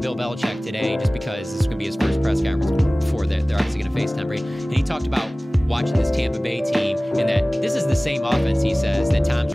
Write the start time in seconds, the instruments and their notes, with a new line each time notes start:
Already playing: upright piano C3 A3 E4 C5, ambient pad C3 G3 A3 E4
0.02 shaker
0.42 finger snap, snare, closed hi-hat, shaker
0.65 shaker
0.79 upright piano C3 A3
0.83 upright piano E4 B4, shaker
0.92 upright piano C5
1.05 kick
1.21 closed hi-hat, shaker
1.44 shaker
1.61 kick, shaker
1.84 shaker
1.99 sub bass C#2, upright piano C#3 G3, finger snap, snare, closed hi-hat, shaker
2.03 upright piano E4 A#4
2.23 shaker
2.38 sub bass C2, shaker
2.61 upright piano C#3 G3, shaker
2.65 upright piano E4 A#4
2.78 sub bass D2, upright piano D3 A3, ambient pad D3 A3 C4 F4, kick, closed hi-hat, shaker
2.83 upright piano F4 C5
3.01 shaker
3.18 sub bass D2, shaker
3.58 sub bass B1, finger snap, snare, closed hi-hat, shaker
3.81 shaker
3.94 upright piano D3 A3
3.98 upright piano F4 C5, shaker
4.37 closed hi-hat, shaker
4.59 shaker
4.76 kick, shaker
4.99 sub bass C2, shaker
5.16 finger snap, snare, closed hi-hat, shaker
5.39 shaker
5.54 sub bass D2, kick, shaker
5.77 upright piano D3 A3, shaker
5.81 upright piano F4 C5
5.91 sub bass C2, upright piano C3 A3, ambient pad C3 G3 E4, vibraphone D5, kick, closed hi-hat, shaker
5.97 upright piano E4 C5, vibraphone C5
6.16 shaker
6.34 shaker
6.59 vibraphone D5
6.73 finger snap, snare, closed hi-hat, shaker
6.97 shaker
7.11 upright piano C3 A3, shaker
7.15 upright piano E4 C5, vibraphone D5
7.36 kick
7.53 closed hi-hat, shaker
7.75 shaker
7.92 kick, shaker
8.15 shaker
8.30 sub bass C#2, upright piano C#3 G3, vibraphone C#5, finger snap, snare, closed hi-hat, shaker
8.34 upright piano E4 A#4
8.55 shaker
8.70 sub bass C2, vibraphone D5, shaker
8.93 upright piano C#3 G3, shaker
8.97 upright piano E4 A#4
9.10 sub bass D2, upright piano D3 A3, kick, closed hi-hat, shaker
9.14 upright piano F4 C5
9.32 shaker
9.50 shaker